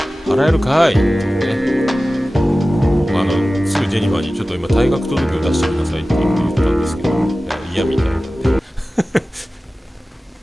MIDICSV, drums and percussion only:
0, 0, Header, 1, 2, 480
1, 0, Start_track
1, 0, Key_signature, -3, "major"
1, 0, Tempo, 937500
1, 485, Time_signature, 4, 2, 24, 8
1, 4399, End_track
2, 0, Start_track
2, 0, Title_t, "Drums"
2, 2, Note_on_c, 9, 39, 122
2, 8, Note_on_c, 9, 42, 79
2, 53, Note_off_c, 9, 39, 0
2, 59, Note_off_c, 9, 42, 0
2, 134, Note_on_c, 9, 42, 54
2, 185, Note_off_c, 9, 42, 0
2, 244, Note_on_c, 9, 36, 105
2, 246, Note_on_c, 9, 42, 88
2, 295, Note_off_c, 9, 36, 0
2, 297, Note_off_c, 9, 42, 0
2, 372, Note_on_c, 9, 42, 51
2, 423, Note_off_c, 9, 42, 0
2, 484, Note_on_c, 9, 36, 109
2, 487, Note_on_c, 9, 42, 75
2, 535, Note_off_c, 9, 36, 0
2, 538, Note_off_c, 9, 42, 0
2, 617, Note_on_c, 9, 42, 50
2, 669, Note_off_c, 9, 42, 0
2, 720, Note_on_c, 9, 42, 85
2, 771, Note_off_c, 9, 42, 0
2, 853, Note_on_c, 9, 42, 56
2, 904, Note_off_c, 9, 42, 0
2, 967, Note_on_c, 9, 39, 122
2, 970, Note_on_c, 9, 42, 75
2, 1019, Note_off_c, 9, 39, 0
2, 1021, Note_off_c, 9, 42, 0
2, 1096, Note_on_c, 9, 42, 50
2, 1148, Note_off_c, 9, 42, 0
2, 1204, Note_on_c, 9, 36, 60
2, 1208, Note_on_c, 9, 42, 81
2, 1255, Note_off_c, 9, 36, 0
2, 1259, Note_off_c, 9, 42, 0
2, 1334, Note_on_c, 9, 42, 53
2, 1386, Note_off_c, 9, 42, 0
2, 1444, Note_on_c, 9, 36, 115
2, 1446, Note_on_c, 9, 42, 64
2, 1495, Note_off_c, 9, 36, 0
2, 1497, Note_off_c, 9, 42, 0
2, 1575, Note_on_c, 9, 42, 47
2, 1626, Note_off_c, 9, 42, 0
2, 1690, Note_on_c, 9, 42, 90
2, 1741, Note_off_c, 9, 42, 0
2, 1817, Note_on_c, 9, 42, 46
2, 1868, Note_off_c, 9, 42, 0
2, 1924, Note_on_c, 9, 42, 72
2, 1925, Note_on_c, 9, 39, 120
2, 1975, Note_off_c, 9, 42, 0
2, 1976, Note_off_c, 9, 39, 0
2, 2055, Note_on_c, 9, 42, 50
2, 2107, Note_off_c, 9, 42, 0
2, 2165, Note_on_c, 9, 42, 81
2, 2216, Note_off_c, 9, 42, 0
2, 2292, Note_on_c, 9, 42, 54
2, 2343, Note_off_c, 9, 42, 0
2, 2403, Note_on_c, 9, 42, 68
2, 2404, Note_on_c, 9, 36, 107
2, 2454, Note_off_c, 9, 42, 0
2, 2455, Note_off_c, 9, 36, 0
2, 2537, Note_on_c, 9, 42, 51
2, 2588, Note_off_c, 9, 42, 0
2, 2645, Note_on_c, 9, 42, 91
2, 2650, Note_on_c, 9, 39, 51
2, 2696, Note_off_c, 9, 42, 0
2, 2701, Note_off_c, 9, 39, 0
2, 2777, Note_on_c, 9, 42, 48
2, 2829, Note_off_c, 9, 42, 0
2, 2885, Note_on_c, 9, 39, 111
2, 2888, Note_on_c, 9, 42, 74
2, 2936, Note_off_c, 9, 39, 0
2, 2939, Note_off_c, 9, 42, 0
2, 3020, Note_on_c, 9, 42, 49
2, 3071, Note_off_c, 9, 42, 0
2, 3121, Note_on_c, 9, 42, 90
2, 3124, Note_on_c, 9, 36, 58
2, 3172, Note_off_c, 9, 42, 0
2, 3175, Note_off_c, 9, 36, 0
2, 3258, Note_on_c, 9, 42, 60
2, 3309, Note_off_c, 9, 42, 0
2, 3363, Note_on_c, 9, 42, 74
2, 3364, Note_on_c, 9, 36, 111
2, 3414, Note_off_c, 9, 42, 0
2, 3415, Note_off_c, 9, 36, 0
2, 3497, Note_on_c, 9, 42, 46
2, 3548, Note_off_c, 9, 42, 0
2, 3606, Note_on_c, 9, 42, 94
2, 3658, Note_off_c, 9, 42, 0
2, 3734, Note_on_c, 9, 42, 48
2, 3785, Note_off_c, 9, 42, 0
2, 3842, Note_on_c, 9, 42, 79
2, 3847, Note_on_c, 9, 39, 113
2, 3893, Note_off_c, 9, 42, 0
2, 3898, Note_off_c, 9, 39, 0
2, 3982, Note_on_c, 9, 42, 47
2, 4033, Note_off_c, 9, 42, 0
2, 4084, Note_on_c, 9, 36, 100
2, 4085, Note_on_c, 9, 42, 85
2, 4136, Note_off_c, 9, 36, 0
2, 4136, Note_off_c, 9, 42, 0
2, 4217, Note_on_c, 9, 42, 49
2, 4269, Note_off_c, 9, 42, 0
2, 4325, Note_on_c, 9, 36, 105
2, 4326, Note_on_c, 9, 42, 75
2, 4376, Note_off_c, 9, 36, 0
2, 4377, Note_off_c, 9, 42, 0
2, 4399, End_track
0, 0, End_of_file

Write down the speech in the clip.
う払えるかいっていうね。もうあのすぐジェニファーにちょっと今退学届を出してきなさいって今言ったんですけど、えー、嫌みたいなんで。